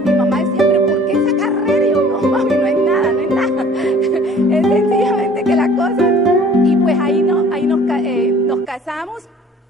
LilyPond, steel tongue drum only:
<<
  \new Staff \with { instrumentName = "Steel tongue drum" } { \time 4/4 \key g \major \tempo 4 = 111 b4 g'4 d'4 g'4 | r4 g'4 c'4 g'4 | b4 g''4 b4 g'4 | b4 g'4 b4 g'4 | }
  \new Staff \with { instrumentName = "Steel tongue drum" } { \clef bass \time 4/4 \key g \major g1 | c'1 | g1 | g1 | }
>>